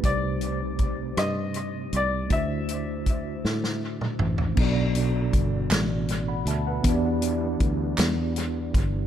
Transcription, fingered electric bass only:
X:1
M:6/8
L:1/8
Q:3/8=53
K:Bphr
V:1 name="Fingered electric bass" clef=bass
C,,3 G,,2 C,, | D,,3 A,,2 A,,, | B,,,2 G,,, A,,,2 D,, | E,,2 D,, E,,2 G,,, |]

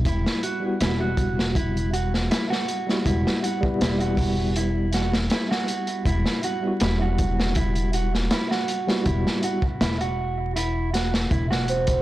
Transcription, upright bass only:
X:1
M:4/4
L:1/8
Q:1/4=80
K:Em
V:1 name="Upright bass" clef=bass
E,,, z E,,,4 z2 | E,,, z E,,,4 z2 | E,,, z E,,,4 z2 | E,,, z E,,,4 E,,,2 |]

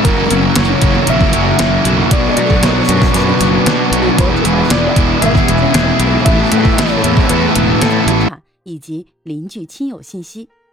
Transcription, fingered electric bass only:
X:1
M:4/4
L:1/8
Q:1/4=116
K:Emix
V:1 name="Fingered electric bass" clef=bass
F,,, F,,, F,,, F,,, ^A,,, F,,, F,,, B,,, | B,,, B,, B,,, F,, F,, F,,, B,, B,,, | E,,, E,,, E,,, E,,, G,,, E,,, E,,, B,,, | A,,, A,, A,,, E,, E,, E,,, A,, A,,, |]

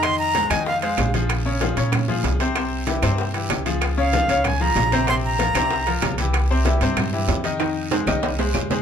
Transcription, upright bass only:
X:1
M:4/4
L:1/8
Q:1/4=190
K:Fm
V:1 name="Upright bass" clef=bass
F,,3 F,,3 B,,,2- | B,,,3 B,,3 C,,2- | C,,3 G,,3 D,,2- | D,,3 D,,3 B,,,2- |
B,,,3 C,,3 C,,2- | C,,3 G,,3 F,,2- | F,,3 C,,3 F,,2 |]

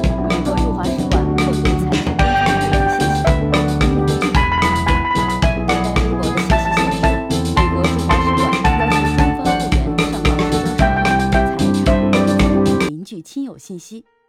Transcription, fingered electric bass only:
X:1
M:4/4
L:1/8
Q:"Swing 16ths" 1/4=112
K:G
V:1 name="Fingered electric bass" clef=bass
B,,,4 D,,4 | G,,,3 D,, D,,4 | E,,,3 B,,, B,,,4 | A,,,3 E,, E,,4 |
D,,3 A,,, A,,,4 | C,,3 G,, G,,4 |]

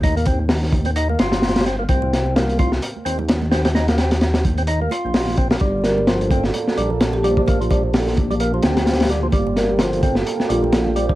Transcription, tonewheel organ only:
X:1
M:4/4
L:1/16
Q:"Swing 16ths" 1/4=129
K:Gm
V:1 name="Tonewheel organ"
E B, C z4 C E B, F4 C B, | C4 B,2 F z3 C z3 C C | E B, C z4 C E B, F4 C B, | G,4 F,2 C z3 G, z3 G, G, |
B, F, G, z4 G, B, F, C4 G, F, | G,4 F,2 C z3 G, z3 G, G, |]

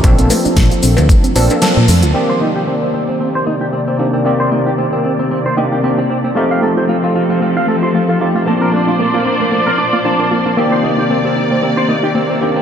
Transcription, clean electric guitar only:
X:1
M:4/4
L:1/16
Q:"Swing 16ths" 1/4=114
K:Cdor
V:1 name="Clean electric guitar"
z16 | C c E G C C C C C c E G C C C C | C c E G C C C C C c E G C C C C | F f A c F F F F F f A c F F F F |
B, B D F B, B, B, B, B, B D F B, B, B, B, | C c E G C C C C C c E G C C C C |]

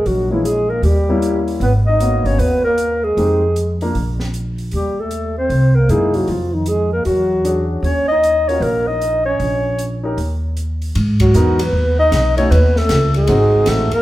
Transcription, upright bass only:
X:1
M:4/4
L:1/8
Q:"Swing" 1/4=154
K:Ebm
V:1 name="Upright bass" clef=bass
B,,,4 E,,4 | A,,,3 =G,,, E,,4 | F,,4 B,,,4 | E,,4 =C,,2 G,,2 |
F,,4 =E,,4 | E,,4 B,,,4 | B,,,4 E,,4 | [K:G#m] G,,2 E,,2 D,,2 B,,,2 |
D,,2 C,,2 G,,,2 =A,,, z |]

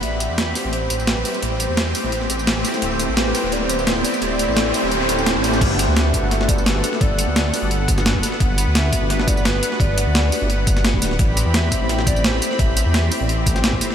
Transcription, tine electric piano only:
X:1
M:4/4
L:1/16
Q:"Swing 16ths" 1/4=172
K:G
V:1 name="Tine electric piano"
z6 [A,CEGc] [A,CEGc] z6 [A,CEGc] [A,CEGc] | z6 [A,CEGc] [A,CEGc] z6 [A,CEGc] [A,CEGc] | [A,CEGc] [A,CEGc]2 z [A,CEGc] [A,CEGc]2 z [A,CEGc] [A,CEGc]2 z [A,CEGc] [A,CEGc]2 z | [A,CEGc] [A,CEGc] [A,CEGc] [A,CEGc] [A,CEGc] [A,CEGc] [A,CEGc] [A,CEGc] [A,CEGc] [A,CEGc] [A,CEGc] [A,CEGc] [A,CEGc] [A,CEGc] [A,CEGc] [A,CEGc] |
[A,DFGB]6 [A,DFGB] [A,DFGB]2 [A,DFGB]6 [A,DFGA] | z6 [A,DFGB] [A,DFGd] z3 [A,DFGB]3 [A,DFGB] z | z6 [A,DFGB] [A,DFGB]2 [A,DFGB]6 [A,DFGA] | z6 [A,DFGB] [A,DFGd] z3 [A,DFGB]3 [A,DFGB] z |
z6 [A,CEGc] [A,CEGc]2 [A,CEGc]6 [A,CEGB] | z6 [A,CEGc] [A,CEGd] z3 [A,CEGc]3 [A,CEGc] z |]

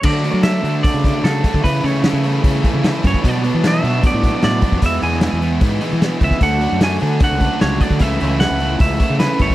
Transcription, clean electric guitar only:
X:1
M:4/4
L:1/8
Q:1/4=151
K:A
V:1 name="Clean electric guitar"
d2 e2 d2 A2 | B c3 z3 c | d2 e2 d2 d2 | e g3 z3 e |
f2 g2 f2 c d | e2 f2 e2 B c |]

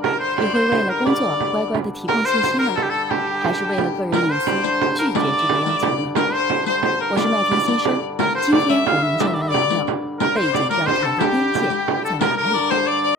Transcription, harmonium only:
X:1
M:6/8
L:1/8
Q:3/8=118
K:Gdor
V:1 name="Harmonium" clef=bass
[G,,D,]6- | [G,,D,]6- | [G,,D,]6- | [G,,D,]6 |
[G,,D,]6- | [G,,D,]6- | [G,,D,]6- | [G,,D,]6 |
[G,,D,]6- | [G,,D,]6- | [G,,D,]6- | [G,,D,]6 |
[G,,D,]6 |]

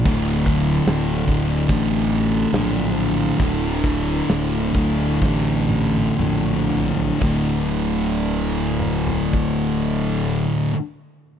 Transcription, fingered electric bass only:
X:1
M:4/4
L:1/8
Q:1/4=63
K:Cmix
V:1 name="Fingered electric bass" clef=bass
D,,,2 D,,, D,,, A,,,2 B,,,2 | D,,,2 D,,, D,,, A,,,2 B,,,2 | D,,,8 |]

